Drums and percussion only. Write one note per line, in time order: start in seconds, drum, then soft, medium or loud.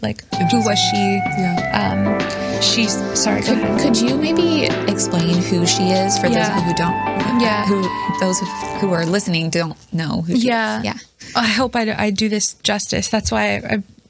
0.33 cabasa medium
0.95 cabasa medium
1.57 kick loud
1.57 cabasa soft
2.20 snare medium
2.20 cabasa medium
2.83 cabasa medium
3.45 cabasa medium
4.07 kick loud
4.07 cabasa medium
4.70 snare medium
4.70 cabasa medium
5.32 cabasa medium
5.95 cabasa medium
6.58 kick loud
6.58 cabasa soft
7.20 snare medium
7.20 cabasa medium
7.83 cabasa medium
8.14 cabasa soft
8.45 cabasa medium
9.08 kick loud
9.08 cabasa medium
9.39 cabasa soft
9.70 snare loud
9.70 cabasa medium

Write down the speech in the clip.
Like, who was she? Yeah. Um, she's, sorry, go ahead. Could you maybe explain who she is for those Yeah. of you who don't? uh, Yeah. who those of, who are listening don't know who? She yeah is. yeah. i hope i, do- I do this justice that's why i, I,